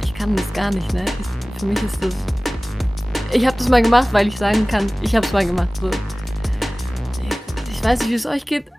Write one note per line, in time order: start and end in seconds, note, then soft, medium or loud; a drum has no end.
0.03 0.36 G#1 loud
0.03 kick loud
0.03 closed hi-hat loud
0.20 closed hi-hat medium
0.20 cabasa medium
0.37 0.71 G#1 loud
0.37 snare loud
0.37 closed hi-hat loud
0.55 closed hi-hat medium
0.55 cabasa medium
0.63 cabasa soft
0.72 1.23 G#1 loud
0.72 closed hi-hat loud
0.81 closed hi-hat soft
0.89 kick loud
0.89 closed hi-hat medium
0.89 cabasa medium
0.98 closed hi-hat soft
1.07 snare loud
1.07 closed hi-hat loud
1.24 1.75 B1 loud
1.24 open hi-hat medium
1.24 cabasa medium
1.33 closed hi-hat soft
1.41 closed hi-hat medium
1.59 closed hi-hat medium
1.59 cabasa medium
1.76 2.27 G#1 loud
1.76 snare loud
1.76 closed hi-hat medium
1.93 kick medium
1.93 closed hi-hat medium
1.93 cabasa medium
2.02 snare soft
2.02 cabasa soft
2.11 closed hi-hat medium
2.20 closed hi-hat soft
2.28 2.61 F#1 loud
2.28 kick loud
2.28 closed hi-hat medium
2.28 cabasa medium
2.37 closed hi-hat soft
2.46 snare loud
2.46 closed hi-hat medium
2.54 kick medium
2.63 2.79 G#1 loud
2.63 open hi-hat medium
2.63 cabasa medium
2.72 closed hi-hat soft
2.80 3.14 G#1 medium
2.80 kick loud
2.80 closed hi-hat medium
2.98 closed hi-hat medium
2.98 cabasa medium
3.15 3.48 G#1 loud
3.15 snare loud
3.15 closed hi-hat medium
3.32 closed hi-hat medium
3.32 cabasa medium
3.41 cabasa soft
3.50 4.00 G#1 loud
3.50 closed hi-hat medium
3.58 closed hi-hat soft
3.67 kick loud
3.67 closed hi-hat medium
3.67 cabasa medium
3.76 closed hi-hat soft
3.84 snare loud
3.84 closed hi-hat medium
4.02 4.52 B1 loud
4.02 open hi-hat medium
4.02 cabasa medium
4.10 closed hi-hat soft
4.19 closed hi-hat medium
4.36 closed hi-hat medium
4.36 cabasa medium
4.54 5.04 G#1 loud
4.54 snare loud
4.54 closed hi-hat medium
4.71 kick medium
4.71 closed hi-hat medium
4.71 cabasa medium
4.80 snare soft
4.80 cabasa soft
4.88 closed hi-hat medium
4.97 closed hi-hat soft
5.06 5.56 G#1 loud
5.06 kick loud
5.06 closed hi-hat medium
5.06 cabasa medium
5.14 closed hi-hat soft
5.23 snare loud
5.23 closed hi-hat medium
5.32 kick medium
5.40 open hi-hat medium
5.40 cabasa medium
5.49 closed hi-hat soft
5.58 5.91 G#1 loud
5.58 kick loud
5.58 closed hi-hat medium
5.75 closed hi-hat medium
5.75 cabasa medium
5.92 6.26 G#1 loud
5.92 snare loud
5.92 closed hi-hat medium
6.10 closed hi-hat medium
6.10 cabasa medium
6.18 cabasa soft
6.27 6.78 G#1 loud
6.27 closed hi-hat medium
6.36 closed hi-hat soft
6.44 kick loud
6.44 closed hi-hat medium
6.44 cabasa medium
6.53 closed hi-hat soft
6.62 snare loud
6.62 closed hi-hat medium
6.79 7.30 B1 loud
6.79 open hi-hat medium
6.79 cabasa medium
6.88 closed hi-hat soft
6.96 closed hi-hat medium
7.05 closed hi-hat soft
7.14 closed hi-hat medium
7.14 cabasa medium
7.31 snare loud
7.31 closed hi-hat loud
7.31 cabasa soft
7.48 7.82 G#1 loud
7.48 kick medium
7.48 closed hi-hat medium
7.48 cabasa medium
7.57 snare soft
7.57 cabasa soft
7.66 closed hi-hat loud
7.74 closed hi-hat soft
7.83 8.00 D#1 loud
7.83 kick loud
7.83 closed hi-hat medium
7.83 cabasa medium
7.92 closed hi-hat soft
8.00 snare loud
8.00 closed hi-hat loud
8.18 open hi-hat medium
8.18 cabasa medium